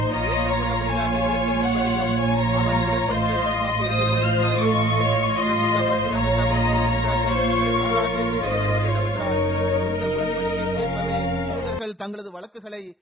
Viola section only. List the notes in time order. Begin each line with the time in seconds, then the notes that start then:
Already playing: C5
0.12 D#5
0.49 C#5
0.85 C#5
3.12 C5
3.48 D#5
3.86 C5
4.61 A4
5.00 C#5
5.39 D#5
5.76 C5
6.13 C#5
6.52 D#5
6.90 C#5
7.29 C5
7.67 A#4
8.46 D#5
8.85 C#5
9.24 A#4
11.61 C5